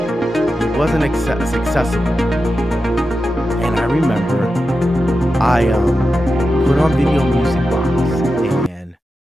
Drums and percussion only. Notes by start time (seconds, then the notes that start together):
0.08 cabasa
0.21 low bongo
0.35 cabasa
0.48 cabasa
0.61 low bongo, cabasa
0.74 cabasa
0.87 cabasa
1.00 low bongo, cabasa
1.13 cabasa
1.40 low bongo, cabasa
1.53 cabasa
1.66 cabasa
1.79 low bongo
1.92 cabasa
2.05 cabasa
2.19 low bongo, cabasa
2.32 cabasa
2.45 cabasa
2.58 low bongo, cabasa
2.71 cabasa
2.84 cabasa
2.98 low bongo, cabasa
3.11 cabasa
3.24 cabasa
3.37 low bongo
3.50 cabasa
3.63 cabasa
3.77 low bongo, cabasa
4.03 cabasa
4.16 low bongo, cabasa
4.29 low bongo, cabasa
4.55 cabasa
4.69 low bongo, cabasa
4.82 cabasa
4.95 cabasa
5.08 low bongo, cabasa
5.21 cabasa
5.34 cabasa
5.48 low bongo
5.61 cabasa
5.74 cabasa
5.87 low bongo, cabasa
6.14 cabasa
6.27 low bongo, cabasa
6.40 cabasa
6.66 low bongo, cabasa
6.79 cabasa
6.92 cabasa
7.06 low bongo, cabasa
7.19 cabasa
7.32 cabasa
7.45 low bongo, cabasa
7.71 cabasa
7.85 low bongo, cabasa
7.98 cabasa
8.24 low bongo, cabasa
8.37 cabasa
8.51 cabasa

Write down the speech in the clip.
It wasn't as accessible. And I remember I um put on video music box and